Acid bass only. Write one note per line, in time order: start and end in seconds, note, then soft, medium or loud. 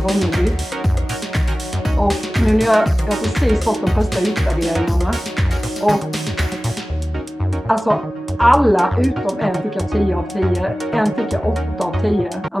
0.21 0.28 F#2 medium
0.34 0.60 D#2 medium
0.59 0.63 C#2 loud
0.84 0.99 F#2 loud
0.97 1.04 D#2 loud
1.09 1.14 A#2 medium
1.35 1.42 D#3 loud
1.48 1.54 D#3 medium
1.73 1.79 F#2 medium
1.85 2.12 D#2 medium
2.10 2.14 C#2 loud
2.35 2.50 F#2 loud
2.48 2.55 D#2 loud
2.61 2.65 A#2 medium
2.86 2.93 D#3 loud
2.99 3.06 D#3 medium
3.24 3.31 F#2 medium
3.36 3.63 D#2 medium
3.61 3.66 C#2 loud
3.87 4.01 F#2 loud
4.00 4.06 D#2 loud
4.12 4.16 A#2 medium
4.37 4.44 D#3 loud
4.50 4.57 D#3 medium
4.75 4.82 F#2 medium
4.88 5.14 D#2 medium
5.13 5.17 C#2 loud
5.38 5.52 F#2 loud
5.51 5.58 D#2 loud
5.63 5.67 A#2 medium
5.88 5.95 D#3 loud
6.01 6.28 D#3 medium
6.27 6.33 D#2 medium
6.39 6.46 D#2 loud
6.52 6.56 F#3 medium
6.64 6.71 A#2 loud
6.89 7.16 D#2 medium
7.14 7.19 C#2 loud
7.40 7.54 F#2 loud
7.53 7.59 D#2 loud
7.65 7.69 A#2 medium
7.90 7.97 D#3 medium
8.03 8.10 D#3 medium
8.28 8.35 F#2 medium
8.40 8.67 D#2 medium
8.66 8.70 C#2 loud
8.91 9.05 F#2 loud
9.04 9.11 D#2 loud
9.16 9.20 A#2 medium
9.41 9.48 D#3 loud
9.54 9.61 D#3 medium
9.79 9.86 F#2 medium
9.92 10.18 D#2 medium
10.17 10.21 C#2 loud
10.42 10.57 F#2 loud
10.55 10.62 D#2 loud
10.67 10.72 A#2 medium
10.93 11.00 D#3 loud
11.06 11.12 D#3 medium
11.31 11.37 F#2 medium
11.43 11.70 D#2 medium
11.68 11.72 C#2 loud
11.93 12.08 F#2 loud
12.06 12.13 D#2 loud
12.19 12.23 A#2 medium
12.44 12.48 D#3 loud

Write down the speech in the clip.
Ronneby. Och nu när jag, jag har precis fått de första utvärderingarna och alltså alla utom en fick jag 10 av 10, en fick jag 8 av 10. Ja,